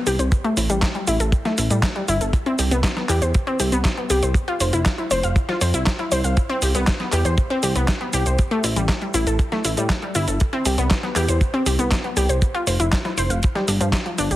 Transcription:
0.07 C2 G4, open hi-hat, cabasa
0.19 C2 C5, closed hi-hat, cabasa
0.32 kick, closed hi-hat, cabasa
0.44 A3, closed hi-hat
0.57 A1 E4, open hi-hat, cabasa
0.70 A1 G3, closed hi-hat, cabasa
0.82 kick, snare, clap, closed hi-hat, cabasa
0.95 G3, closed hi-hat
1.07 A1 E4, open hi-hat, cabasa
1.20 A1 A4, closed hi-hat, cabasa
1.32 kick, closed hi-hat, cabasa
1.45 A3, snare, closed hi-hat
1.58 A1 E4, open hi-hat, cabasa
1.70 A2 G3, closed hi-hat, cabasa
1.83 kick, snare, clap, closed hi-hat, cabasa
1.96 G3, closed hi-hat
2.08 G1 E4, open hi-hat, cabasa
2.21 G1 A4, closed hi-hat, cabasa
2.33 kick, closed hi-hat, cabasa
2.46 C4, closed hi-hat
2.59 C2 G4, open hi-hat, cabasa
2.71 C2 B3, closed hi-hat, cabasa
2.83 kick, snare, clap, closed hi-hat, cabasa
2.97 B3, snare, closed hi-hat
3.09 E2 G4, clap, open hi-hat, cabasa
3.22 E2 C5, closed hi-hat, cabasa
3.34 kick, closed hi-hat, cabasa
3.47 C4, closed hi-hat
3.60 C2 G4, open hi-hat, cabasa
3.72 C2 B3, closed hi-hat, cabasa
3.85 kick, snare, clap, closed hi-hat, cabasa
3.97 B3, closed hi-hat
4.10 C2 G4, open hi-hat, cabasa
4.23 C2 C5, closed hi-hat, cabasa
4.34 kick, closed hi-hat, cabasa
4.48 F4, closed hi-hat
4.60 F1 C5, open hi-hat, cabasa
4.73 F1 E4, closed hi-hat, cabasa
4.86 kick, snare, clap, closed hi-hat, cabasa
4.98 E4, closed hi-hat
5.11 F1 C5, open hi-hat, cabasa
5.23 F1 F5, closed hi-hat, cabasa
5.36 kick, closed hi-hat, cabasa
5.49 F4, snare, closed hi-hat
5.61 F2 C5, open hi-hat, cabasa
5.74 C2 E4, closed hi-hat, cabasa
5.86 kick, snare, clap, closed hi-hat, cabasa
5.99 E4, closed hi-hat
6.12 C2 C5, open hi-hat, cabasa
6.24 C2 F5, closed hi-hat, cabasa
6.37 kick, closed hi-hat, cabasa
6.49 C4, closed hi-hat
6.62 C2 G4, open hi-hat, cabasa
6.75 C2 B3, closed hi-hat, cabasa
6.87 kick, snare, clap, closed hi-hat, cabasa
7.00 B3, snare, closed hi-hat
7.12 E2 G4, clap, open hi-hat, cabasa
7.25 E2 C5, closed hi-hat, cabasa
7.38 kick, closed hi-hat, cabasa
7.50 C4, closed hi-hat
7.63 C2 G4, open hi-hat, cabasa
7.75 C2 B3, closed hi-hat, cabasa
7.88 kick, snare, clap, closed hi-hat, cabasa
8.01 B3, closed hi-hat
8.13 C2 G4, open hi-hat, cabasa
8.26 C2 C5, closed hi-hat, cabasa
8.39 kick, closed hi-hat, cabasa
8.51 A3, closed hi-hat
8.64 A1 E4, open hi-hat, cabasa
8.76 A1 G3, closed hi-hat, cabasa
8.89 kick, snare, clap, closed hi-hat, cabasa
9.02 G3, closed hi-hat
9.14 A1 E4, open hi-hat, cabasa
9.27 A1 A4, closed hi-hat, cabasa
9.39 kick, closed hi-hat, cabasa
9.52 A3, snare, closed hi-hat
9.65 A1 E4, open hi-hat, cabasa
9.77 A2 G3, closed hi-hat, cabasa
9.89 kick, snare, clap, closed hi-hat, cabasa
10.02 G3, closed hi-hat
10.15 G1 E4, open hi-hat, cabasa
10.28 G1 A4, closed hi-hat, cabasa
10.40 kick, closed hi-hat, cabasa
10.53 C4, closed hi-hat
10.65 C2 G4, open hi-hat, cabasa
10.78 C2 B3, closed hi-hat, cabasa
10.91 kick, snare, clap, closed hi-hat, cabasa
11.03 B3, snare, closed hi-hat
11.16 E2 G4, clap, open hi-hat, cabasa
11.28 E2 C5, closed hi-hat, cabasa
11.41 kick, closed hi-hat, cabasa
11.54 C4, closed hi-hat
11.66 C2 G4, open hi-hat, cabasa
11.79 C2 B3, closed hi-hat, cabasa
11.91 kick, snare, clap, closed hi-hat, cabasa
12.04 B3, closed hi-hat
12.17 C2 G4, open hi-hat, cabasa
12.29 C2 C5, closed hi-hat, cabasa
12.42 kick, closed hi-hat, cabasa
12.54 F4, closed hi-hat
12.67 F1 C5, open hi-hat, cabasa
12.80 F1 E4, closed hi-hat, cabasa
12.92 kick, snare, clap, closed hi-hat, cabasa
13.05 E4, snare, closed hi-hat
13.17 F1 C5, open hi-hat, cabasa
13.30 F1 F5, closed hi-hat, cabasa
13.43 kick, closed hi-hat, cabasa
13.55 G3, snare, closed hi-hat
13.68 G1 D4, open hi-hat, cabasa
13.81 G2 F3, closed hi-hat, cabasa
13.93 kick, snare, clap, closed hi-hat, cabasa
14.06 F3, closed hi-hat
14.18 G1 D4, open hi-hat, cabasa
14.31 G1 G4, closed hi-hat, cabasa

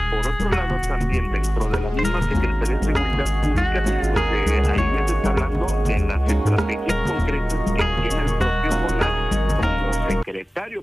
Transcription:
Already playing: D#1 G#4
0.23 shaker
0.39 D#1, high conga, shaker
0.52 F#4, kick, cross-stick, shaker
0.70 low conga
0.83 D#1, shaker
1.01 low conga, shaker
1.13 kick, swell, high conga, shaker
1.31 G#1
1.44 shaker
1.60 D#1, shaker
1.73 kick, cross-stick, shaker
1.99 C5
2.03 A#4, high conga, shaker
2.21 low conga, shaker
2.31 G#1 G#3 A#3 C#4 G#4 D#5, kick
2.35 D#4 F#4 F#5 C#6, shaker
2.65 shaker
2.82 G#1, high conga, shaker
2.95 G#4, kick, cross-stick, shaker
3.13 low conga
3.25 G#1, shaker
3.43 low conga, shaker
3.55 F#4, kick, high conga, shaker
3.84 G#3 A#3 C#4 D#4 F#4, shaker
4.02 G#1 F4, shaker
4.14 G#3 A#3 C#4 D#4 G#4 A#4, kick, cross-stick, shaker
4.46 C#2, high conga, shaker
4.64 low conga, shaker
4.73 G#1 G#3 A#3 C#4, kick
4.78 D#4 F#4 C#5, shaker
5.08 shaker
5.24 G#1, high conga, shaker
5.37 kick, cross-stick, shaker
5.55 low conga
5.67 G#1, shaker
5.85 low conga, shaker
5.97 kick, high conga, shaker
6.15 C#2
6.26 G#3 A#3 C#4 D#4 F#4, shaker
6.45 G#2, shaker
6.56 G#3 A#3 C#4 D#4 A#4, kick, cross-stick, shaker
6.88 D#1 A#4, high conga, shaker
7.05 low conga, shaker
7.15 D#1 F#3 A#3 C#4, kick
7.19 D#4 F4 A#4, shaker
7.50 shaker
7.67 D#1, high conga, shaker
7.79 G#4, kick, cross-stick, shaker
7.97 low conga
8.11 D#1, shaker
8.27 low conga, shaker
8.40 F#4, kick, high conga, shaker
8.69 F#3 A#3 C#4 D#4 F4, shaker
8.88 D#1, shaker
8.99 F#3 A#3 C#4 D#4 G#4, kick, cross-stick, shaker
9.31 G#1, high conga, shaker
9.49 low conga, shaker
9.58 D#1 F#3 A#3 C#4, kick, shaker
9.63 D#4 A#4 F5
9.93 shaker
10.09 D#1, high conga, shaker

